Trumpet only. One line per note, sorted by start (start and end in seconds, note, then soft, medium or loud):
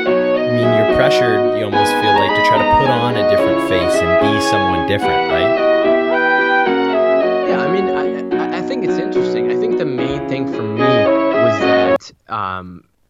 0.62 0.92 G#4 medium
0.90 1.53 F#4 medium
1.73 2.00 B4 medium
2.02 2.17 B4 medium
2.15 2.31 C#5 medium
2.29 2.56 D#5 medium
2.58 2.88 D#5 medium
2.87 2.99 B4 medium
3.00 3.12 B4 medium
3.13 3.41 F#4 medium
3.39 3.67 E4 medium
3.69 3.84 E4 medium
3.83 3.97 F#4 medium
3.96 4.23 G#4 medium
4.21 4.83 C#5 medium
5.03 5.31 B4 medium
5.30 5.59 G4 medium
5.57 5.85 F#4 medium
5.83 6.12 G4 medium
6.11 6.67 B4 medium
6.66 6.96 A#4 medium
6.94 7.24 G#4 medium
7.23 7.49 F#4 medium
7.49 8.12 F#4 soft
10.79 11.08 G#4 medium
11.07 11.35 E4 medium
11.34 11.60 G#4 medium
11.61 11.87 F#4 medium
11.89 11.96 E4 medium